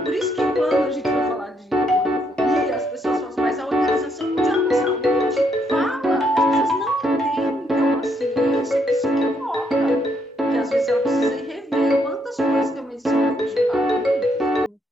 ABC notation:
X:1
M:4/4
L:1/8
Q:1/4=180
K:A
V:1 name="Marimba"
A F A B c2 d2- | d2 z f3 e d | d6 z A- | A E A F B F B A |
c A A2 z a b a | b c'2 a4- a | A B B A c B2 A- | A A c B A3 z |
c B2 A3 A c- | c3 z4 z | A B2 A c B2 A |]
V:2 name="Transistor combo organ"
z2 [DFA] z [DFA] z [DFA] z | z2 [DFA] z [DFA] z [DFA] z | z2 [DFA] z [DFA] z [DFA] z | z2 [DFA] z [DFB] z [DFA] z |
z2 [CEA] z [CEF] z [CEA] z | z2 [CEA] z [CEA] z [CEA] z | z2 [CEA] z3 [CEA] z | z2 [CEA] z3 [CEA] z |
z2 [CEA] z3 [CEA] z | z2 [CEA] z3 [CEA] z | z2 [DFA] z3 [DFA] z |]